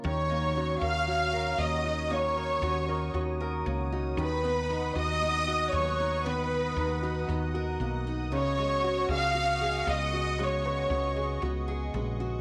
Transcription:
0.00 2.10 D#3 medium
0.00 0.32 C#4 soft
0.00 0.15 F4 medium
0.04 0.78 D#2 loud
0.04 4.14 D#3 medium
0.04 4.14 F#4 medium
0.04 4.14 C#5 medium
0.04 0.78 C#5 medium
0.04 0.78 C#6 medium
0.04 8.28 D#6 medium
0.29 1.57 A#3 medium
0.29 0.81 D#4 medium
0.56 1.06 C#4 medium
0.56 1.06 F#4 medium
0.81 1.55 D#2 medium
0.81 1.85 D#4 medium
0.81 1.33 A#4 soft
0.81 1.60 F5 loud
0.81 1.60 F6 medium
1.07 1.58 C#4 medium
1.07 1.84 F#4 medium
1.33 3.40 A#4 medium
1.33 2.35 A#4 medium
1.58 2.58 D#2 medium
1.58 2.10 A#3 soft
1.58 2.62 C#4 medium
1.58 2.12 D#5 medium
1.58 2.12 D#6 medium
1.85 2.37 D#4 medium
1.85 2.62 F#4 soft
2.10 4.18 D#3 medium
2.10 3.65 A#3 medium
2.10 3.15 C#5 medium
2.10 3.16 C#6 medium
2.37 2.88 D#4 medium
2.37 2.88 A#4 medium
2.62 3.10 D#2 loud
2.62 3.13 C#4 medium
2.62 3.13 F#4 medium
2.88 3.92 D#4 medium
2.88 3.40 A#4 medium
3.14 3.62 D#2 medium
3.14 3.65 C#4 medium
3.14 3.91 F#4 medium
3.40 4.73 A#4 medium
3.40 4.16 A#4 medium
3.66 4.14 C#2 medium
3.66 4.16 A#3 soft
3.66 4.28 C#4 medium
3.92 4.44 D#4 medium
3.92 4.17 F#4 medium
4.16 4.91 D#2 loud
4.16 6.25 D#3 medium
4.16 8.28 D#3 medium
4.16 4.92 B4 medium
4.16 12.40 D#5 medium
4.16 8.27 F#5 medium
4.16 4.93 B5 medium
4.44 6.24 B3 medium
4.44 4.94 D#4 medium
4.69 5.22 B3 medium
4.69 5.20 D#4 medium
4.95 5.69 D#2 medium
4.95 5.99 D#4 medium
4.95 5.46 F#4 soft
4.95 5.69 D#5 loud
4.95 5.70 D#6 medium
5.22 5.73 B3 medium
5.22 5.98 D#4 medium
5.48 7.01 F#4 medium
5.72 6.72 D#2 medium
5.72 7.76 F#3 soft
5.72 6.77 B3 medium
5.72 6.24 C#5 medium
5.72 6.26 C#6 medium
6.00 6.75 D#4 medium
6.00 6.50 D#4 medium
6.25 8.31 D#3 medium
6.25 8.28 B3 medium
6.25 7.29 B4 medium
6.25 7.30 B5 medium
6.51 7.02 D#4 medium
6.76 7.25 D#2 medium
6.76 7.29 B3 medium
6.76 7.26 D#4 medium
7.03 8.06 D#4 medium
7.03 7.53 F#4 medium
7.28 7.76 D#2 medium
7.28 7.80 B3 medium
7.28 8.05 D#4 medium
7.54 8.29 F#4 medium
7.54 8.42 A#4 medium
7.80 8.31 B1 medium
7.80 8.30 A#3 soft
7.80 8.84 B3 medium
8.06 8.31 D#4 soft
8.06 8.43 D#4 medium
8.31 9.05 C#2 loud
8.31 10.38 C#3 medium
8.31 12.40 C#3 medium
8.31 12.40 F#4 medium
8.31 9.07 C#5 loud
8.31 12.40 C#6 medium
8.31 9.06 C#6 medium
8.58 9.85 G#3 medium
8.58 9.09 F#4 medium
8.84 9.34 B3 medium
8.84 9.33 F#4 medium
9.09 9.82 C#2 medium
9.09 10.13 F#4 medium
9.09 9.60 G#4 medium
9.09 9.88 F6 medium
9.14 9.89 F5 loud
9.35 9.86 B3 medium
9.35 10.12 F#4 medium
9.61 11.15 G#4 medium
9.61 11.67 G#4 medium
9.87 10.86 C#2 loud
9.87 10.37 G#3 medium
9.87 10.91 B3 medium
9.87 10.40 D#6 medium
9.91 10.41 D#5 loud
10.13 10.65 F#4 medium
10.13 10.89 F#4 medium
10.39 12.40 C#3 medium
10.39 11.93 G#3 medium
10.39 11.43 C#6 medium
10.43 11.44 C#5 medium
10.65 11.16 F#4 medium
10.65 12.40 B4 medium
10.90 11.38 C#2 medium
10.90 11.42 B3 medium
10.90 11.41 F#4 medium
11.16 12.20 F#4 medium
11.16 11.67 G#4 medium
11.42 11.90 C#2 medium
11.42 11.94 B3 medium
11.42 12.19 F#4 medium
11.68 12.40 G#4 medium
11.94 12.40 A#1 medium
11.94 12.40 G#3 medium
11.94 12.40 B3 medium
12.20 12.40 F#4 medium
12.20 12.40 F#4 soft

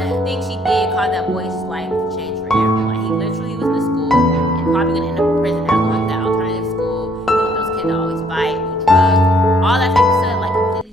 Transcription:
0.00 2.49 F#2 soft
0.00 0.44 A4 soft
0.00 0.64 F#5 medium
0.10 0.67 B4 soft
0.65 1.66 A4 soft
0.65 2.52 F#5 medium
1.28 2.29 F#3 soft
1.91 2.52 A4 soft
2.51 4.10 A2 medium
2.51 4.13 C#6 medium
3.09 3.93 E3 soft
3.62 4.09 C#4 soft
3.62 4.10 A4 soft
4.11 5.68 E2 medium
4.11 5.71 B5 medium
4.66 5.51 E3 soft
5.18 5.68 D4 soft
5.18 5.68 G#4 soft
5.69 8.87 A2 soft
5.69 7.30 C#6 medium
6.25 7.10 A4 soft
6.78 7.31 B4 soft
7.28 8.16 A4 soft
7.28 7.83 E6 medium
7.84 8.69 E3 soft
8.37 8.90 A4 soft
8.88 10.81 F#2 medium
8.88 9.97 A5 medium
9.44 10.32 A4 soft
9.96 10.55 B4 soft
9.96 10.81 B5 medium
10.55 10.81 A4 soft

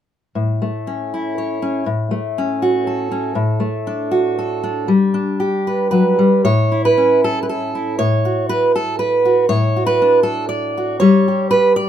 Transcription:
0.35 1.86 A2 soft
0.62 2.11 A3 soft
0.87 1.61 C#4 soft
1.14 1.88 E4 soft
1.38 1.84 C#5 soft
1.62 1.84 C#4 soft
1.86 3.34 A2 medium
2.11 3.33 A3 soft
2.38 3.10 C#4 soft
2.62 3.34 F#4 soft
2.87 4.37 A4 soft
3.11 3.33 C#4 soft
3.35 4.88 A2 medium
3.60 4.85 A3 soft
3.87 4.62 D4 soft
4.11 4.85 F#4 soft
4.39 4.89 A4 soft
4.63 4.86 D4 soft
4.88 6.17 G3 medium
5.14 6.41 D4 medium
5.40 6.41 G4 soft
5.67 5.90 B4 medium
5.91 6.18 F#3 soft
5.91 6.44 B4 medium
6.19 6.44 G3 medium
6.45 7.98 A2 medium
6.45 6.83 C#5 medium
6.72 7.73 E4 soft
6.85 7.22 B4 medium
6.98 7.96 C#4 soft
7.24 7.41 A4 medium
7.43 7.48 B4 medium
7.49 7.98 A4 medium
7.75 7.99 E4 soft
7.99 9.48 A2 medium
7.99 8.49 C#5 medium
8.25 9.24 F#4 soft
8.49 8.74 B4 medium
8.76 8.99 A4 medium
8.99 9.49 B4 medium
9.25 9.46 F#4 soft
9.49 11.00 A2 medium
9.49 9.86 C#5 medium
9.76 10.76 F#4 soft
9.86 10.23 B4 medium
10.02 11.03 D4 soft
10.23 10.48 A4 medium
10.49 10.99 D5 medium
10.77 10.98 F#4 soft
11.00 11.88 G3 medium
11.00 11.50 C#5 medium
11.28 11.88 G4 soft
11.51 11.76 B4 medium
11.76 11.88 D5 medium

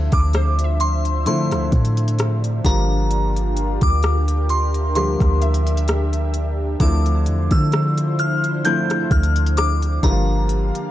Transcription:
0.00 1.09 D3 medium
0.00 1.09 F3 medium
0.00 2.61 F3 medium
0.00 1.09 A3 medium
0.00 1.09 C4 medium
0.00 10.90 D4 medium
0.00 1.09 E4 medium
0.00 2.61 C5 medium
0.00 0.63 E5 medium
0.00 2.61 E5 medium
0.00 0.17 A5 medium
0.12 1.28 D2 loud
0.12 0.82 D6 loud
0.12 kick medium
0.12 closed hi-hat medium
0.33 3.07 C5 medium
0.33 cross-stick loud
0.33 closed hi-hat soft
0.59 closed hi-hat medium
0.64 3.34 E5 medium
0.80 1.26 C6 medium
0.80 closed hi-hat medium
1.05 closed hi-hat soft
1.26 2.63 D3 medium
1.26 1.53 D3 loud
1.26 2.63 F3 medium
1.26 2.65 A3 medium
1.26 2.65 C4 medium
1.26 2.65 E4 medium
1.26 2.15 C6 medium
1.26 closed hi-hat medium
1.51 1.72 D2 medium
1.51 cross-stick medium
1.51 closed hi-hat soft
1.72 2.61 A2 medium
1.72 kick medium
1.72 closed hi-hat medium
1.85 closed hi-hat medium
1.97 closed hi-hat medium
2.08 closed hi-hat medium
2.19 cross-stick loud
2.19 closed hi-hat medium
2.44 closed hi-hat soft
2.64 3.78 G1 loud
2.64 4.32 D3 medium
2.64 4.32 F3 medium
2.64 4.32 G3 medium
2.64 4.32 A#3 medium
2.64 4.47 F4 medium
2.64 4.33 F4 medium
2.64 6.76 G4 medium
2.64 6.76 A#4 medium
2.64 3.86 A#5 medium
2.64 kick loud
2.64 closed hi-hat medium
3.11 closed hi-hat medium
3.36 closed hi-hat medium
3.57 closed hi-hat medium
3.81 5.16 D2 loud
3.81 4.52 D6 loud
3.81 kick medium
3.81 closed hi-hat medium
4.03 cross-stick loud
4.03 closed hi-hat soft
4.28 closed hi-hat medium
4.49 6.78 E5 medium
4.49 4.95 C6 medium
4.49 closed hi-hat medium
4.74 closed hi-hat soft
4.95 6.63 D3 medium
4.95 6.63 F3 medium
4.95 6.63 G3 medium
4.95 6.63 A#3 medium
4.95 6.63 G4 medium
4.95 5.84 C6 medium
4.95 closed hi-hat medium
5.20 6.76 D2 loud
5.20 kick medium
5.20 cross-stick medium
5.20 closed hi-hat soft
5.42 7.22 E5 medium
5.42 closed hi-hat medium
5.54 closed hi-hat medium
5.67 closed hi-hat medium
5.77 closed hi-hat medium
5.88 cross-stick loud
5.88 closed hi-hat medium
6.13 closed hi-hat medium
6.34 closed hi-hat medium
6.80 7.28 D2 loud
6.80 8.47 D3 medium
6.80 8.48 F3 medium
6.80 10.00 F3 medium
6.80 8.48 A3 medium
6.80 8.48 C4 medium
6.80 10.00 E4 medium
6.80 8.48 E4 medium
6.80 10.00 C5 medium
6.80 9.72 A5 medium
6.80 7.54 D6 medium
6.80 kick loud
6.80 closed hi-hat medium
7.06 closed hi-hat medium
7.26 7.50 E2 loud
7.26 closed hi-hat medium
7.51 9.07 D3 loud
7.51 8.21 E6 loud
7.51 kick medium
7.51 closed hi-hat medium
7.72 cross-stick loud
7.72 closed hi-hat soft
7.98 closed hi-hat medium
8.19 8.67 F6 loud
8.19 closed hi-hat medium
8.44 closed hi-hat soft
8.64 10.01 D3 medium
8.64 10.02 F3 medium
8.64 10.03 A3 medium
8.64 10.04 C4 medium
8.64 10.03 E4 medium
8.64 9.13 G6 loud
8.64 closed hi-hat medium
8.90 cross-stick medium
8.90 closed hi-hat soft
9.11 10.00 D2 loud
9.11 9.54 F6 medium
9.11 kick medium
9.11 closed hi-hat medium
9.23 closed hi-hat medium
9.36 closed hi-hat medium
9.46 closed hi-hat medium
9.57 10.05 D6 loud
9.57 cross-stick loud
9.57 closed hi-hat medium
9.82 closed hi-hat medium
10.03 10.72 G1 loud
10.03 10.90 D3 medium
10.03 10.90 F3 medium
10.03 10.90 G3 medium
10.03 10.90 A#3 medium
10.03 10.11 E4 medium
10.03 10.90 G4 medium
10.03 10.90 A#4 medium
10.03 10.90 F5 medium
10.03 10.90 A#5 medium
10.03 kick loud
10.03 closed hi-hat medium
10.11 10.90 F4 medium
10.49 closed hi-hat medium
10.75 closed hi-hat medium

